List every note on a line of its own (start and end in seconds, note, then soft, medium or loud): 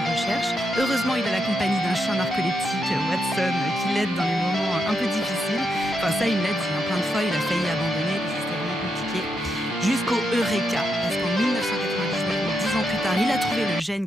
0.04 0.21 A#2 medium
0.04 0.22 F3 medium
0.04 0.22 A#3 loud
0.04 0.56 F5 medium
0.22 0.39 A#2 medium
0.22 0.40 F3 medium
0.22 0.40 A#3 medium
0.41 0.56 A#2 loud
0.41 0.56 F3 loud
0.41 0.57 A#3 loud
0.57 0.73 A#2 medium
0.57 0.73 F3 medium
0.57 0.74 A#3 medium
0.57 0.73 E5 loud
0.73 0.91 A#2 loud
0.73 0.92 F3 loud
0.73 0.93 A#3 loud
0.73 1.08 F5 loud
0.93 1.08 A#2 medium
0.93 1.09 F3 medium
0.93 1.09 A#3 loud
1.09 1.26 A#2 medium
1.09 1.27 F3 medium
1.09 1.27 A#3 loud
1.09 1.26 D5 medium
1.26 1.43 A#2 medium
1.26 1.44 F3 medium
1.26 1.44 A#3 medium
1.26 1.62 E5 medium
1.44 1.61 C3 loud
1.44 1.61 G3 medium
1.44 1.61 C4 loud
1.60 1.77 C3 medium
1.60 1.78 G3 medium
1.60 1.78 C4 medium
1.60 1.93 F#5 loud
1.78 1.95 C3 medium
1.78 1.96 G3 loud
1.78 1.96 C4 loud
1.95 2.12 C3 medium
1.95 2.13 G3 medium
1.95 2.13 C4 medium
1.95 2.28 E5 loud
2.13 2.30 C3 loud
2.13 2.31 G3 loud
2.13 2.31 C4 loud
2.31 2.47 C3 medium
2.31 2.48 G3 medium
2.31 2.48 C4 medium
2.31 2.63 F#5 medium
2.48 2.64 C3 medium
2.48 2.66 G3 medium
2.48 2.65 C4 medium
2.65 2.82 C3 medium
2.65 2.84 G3 medium
2.65 2.83 C4 medium
2.65 2.83 G5 medium
2.83 2.99 C3 medium
2.83 2.99 G3 loud
2.83 2.99 C4 medium
2.83 3.32 A5 loud
3.00 3.16 C3 medium
3.00 3.18 G3 medium
3.00 3.17 C4 medium
3.17 3.33 C3 loud
3.17 3.35 G3 loud
3.17 3.34 C4 loud
3.33 3.50 C3 medium
3.33 3.52 G3 medium
3.33 3.52 C4 medium
3.33 3.99 G5 loud
3.51 3.67 C3 loud
3.51 3.69 G3 loud
3.51 3.69 C4 loud
3.69 3.85 C3 medium
3.69 3.86 G3 medium
3.69 3.86 C4 medium
3.86 4.03 C3 medium
3.86 4.04 G3 medium
3.86 4.04 C4 medium
4.04 4.20 C3 medium
4.04 4.21 G3 medium
4.04 4.20 C4 medium
4.20 4.37 G2 medium
4.20 4.37 D3 loud
4.20 4.39 G3 medium
4.20 4.52 F#5 medium
4.38 4.54 G2 medium
4.38 4.54 D3 medium
4.38 4.56 G3 medium
4.54 4.71 G2 medium
4.54 4.71 D3 medium
4.54 4.72 G3 loud
4.54 4.89 E5 loud
4.71 4.87 G2 medium
4.71 4.88 D3 medium
4.71 4.89 G3 medium
4.88 5.06 G2 medium
4.88 5.06 D3 medium
4.88 5.07 G3 loud
4.88 5.22 D5 medium
5.07 5.22 G2 medium
5.07 5.23 D3 medium
5.07 5.23 G3 medium
5.23 5.39 G2 medium
5.23 5.40 D3 medium
5.23 5.40 G3 medium
5.23 5.59 D5 medium
5.40 5.56 G2 medium
5.40 5.58 D3 medium
5.40 5.58 G3 medium
5.57 5.74 G2 medium
5.57 5.75 D3 medium
5.57 5.75 G3 loud
5.57 5.94 G5 loud
5.75 5.91 G2 medium
5.75 5.92 D3 medium
5.75 5.92 G3 medium
5.93 6.08 G2 loud
5.93 6.09 D3 loud
5.93 6.10 G3 loud
5.93 6.26 E5 medium
6.10 6.26 G2 medium
6.10 6.26 D3 medium
6.10 6.27 G3 medium
6.27 6.43 G2 loud
6.27 6.44 D3 loud
6.27 6.44 G3 loud
6.27 6.59 D5 medium
6.44 6.60 G2 medium
6.44 6.61 D3 medium
6.44 6.61 G3 medium
6.61 6.77 G2 medium
6.61 6.77 D3 medium
6.61 6.78 G3 loud
6.61 6.94 D5 medium
6.78 6.95 G2 medium
6.78 6.95 D3 medium
6.78 6.95 G3 medium
6.96 7.13 D2 medium
6.96 7.13 A2 loud
6.96 7.14 D3 loud
6.96 7.32 D5 medium
7.13 7.30 D2 medium
7.13 7.30 A2 medium
7.13 7.31 D3 loud
7.31 7.47 D2 loud
7.31 7.46 A2 loud
7.31 7.47 D3 loud
7.31 7.46 C5 loud
7.47 7.63 D2 medium
7.47 7.64 A2 medium
7.47 7.64 D3 medium
7.47 7.66 C5 medium
7.64 7.80 D2 medium
7.64 7.81 A2 loud
7.64 7.81 D3 loud
7.64 9.33 D5 medium
7.81 7.97 D2 medium
7.81 7.98 A2 medium
7.81 7.98 D3 loud
7.98 8.14 D2 medium
7.98 8.15 A2 medium
7.98 8.16 D3 medium
8.15 8.31 D2 medium
8.15 8.32 A2 medium
8.15 8.32 D3 medium
8.32 8.49 D2 loud
8.32 8.49 A2 loud
8.32 8.49 D3 loud
8.50 8.67 D2 medium
8.50 8.67 A2 medium
8.50 8.68 D3 medium
8.68 8.85 D2 medium
8.68 8.85 A2 loud
8.68 8.86 D3 loud
8.86 9.02 D2 medium
8.86 9.02 A2 medium
8.86 9.03 D3 medium
9.03 9.18 D2 loud
9.03 9.19 A2 loud
9.03 9.19 D3 loud
9.20 9.35 D2 medium
9.20 9.36 A2 medium
9.20 9.37 D3 medium
9.37 9.53 D2 medium
9.37 9.54 A2 medium
9.37 9.54 D3 medium
9.54 9.71 D2 medium
9.54 9.71 A2 medium
9.54 9.71 D3 medium
9.71 9.88 A#2 loud
9.71 9.89 F3 loud
9.71 9.90 A#3 medium
9.90 10.05 A#2 medium
9.90 10.05 F3 medium
9.90 10.06 A#3 medium
10.06 10.22 A#2 medium
10.06 10.22 F3 loud
10.06 10.23 A#3 loud
10.06 10.39 A#4 medium
10.23 10.40 A#2 medium
10.23 10.40 F3 medium
10.23 10.41 A#3 medium
10.41 10.57 A#2 loud
10.41 10.57 F3 loud
10.41 10.58 A#3 loud
10.41 10.76 D5 medium
10.58 10.75 A#2 medium
10.58 10.75 F3 medium
10.58 10.75 A#3 medium
10.76 10.91 A#2 medium
10.76 10.92 F3 medium
10.76 10.92 A#3 medium
10.76 11.08 E5 medium
10.92 11.08 A#2 medium
10.92 11.09 F3 medium
10.92 11.09 A#3 loud
11.09 11.25 G2 medium
11.09 11.26 D3 medium
11.09 11.26 G3 medium
11.09 11.34 D5 loud
11.26 11.42 G2 medium
11.26 11.43 D3 medium
11.26 11.43 G3 medium
11.37 11.62 C5 medium
11.43 11.59 G2 medium
11.43 11.60 D3 loud
11.43 11.60 G3 medium
11.60 11.77 G2 medium
11.60 11.78 D3 medium
11.60 11.78 G3 medium
11.60 12.15 B4 loud
11.78 11.94 G2 loud
11.78 11.95 D3 loud
11.78 11.96 G3 loud
11.95 12.10 G2 medium
11.95 12.11 D3 medium
11.95 12.11 G3 loud
12.12 12.28 G2 medium
12.12 12.29 D3 medium
12.12 12.29 G3 medium
12.12 12.30 D5 medium
12.30 12.46 G2 medium
12.30 12.46 D3 medium
12.30 12.46 G3 loud
12.30 12.46 D5 medium
12.47 12.62 D2 medium
12.47 12.63 A2 loud
12.47 12.64 D3 loud
12.47 12.66 D5 loud
12.63 12.80 D2 medium
12.63 12.80 A2 medium
12.63 12.81 D3 medium
12.63 12.83 C5 loud
12.81 12.97 D2 medium
12.81 12.97 A2 medium
12.81 12.98 D3 loud
12.81 13.14 D5 loud
12.98 13.14 D2 medium
12.98 13.14 A2 medium
12.98 13.15 D3 medium
13.15 13.31 D2 loud
13.15 13.31 A2 loud
13.15 13.32 D3 loud
13.15 13.48 F#5 medium
13.32 13.48 D2 medium
13.32 13.49 A2 medium
13.32 13.49 D3 loud
13.49 13.64 D2 medium
13.49 13.65 A2 medium
13.49 13.66 D3 medium
13.49 13.80 D5 medium
13.66 13.80 D2 medium
13.66 13.80 A2 medium
13.66 13.80 D3 loud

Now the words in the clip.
recherches. Heureusement, il a la compagnie d'un chien narcoleptique, Watson, qui l'aide dans les moments un peu difficiles. Enfin, ça, il me l'a dit. hein. Plein de fois, il a failli abandonner parce que c'était vraiment compliqué. Jusqu'au Eureka, parce qu'en 1999, donc dix ans plus tard, il a trouvé le gène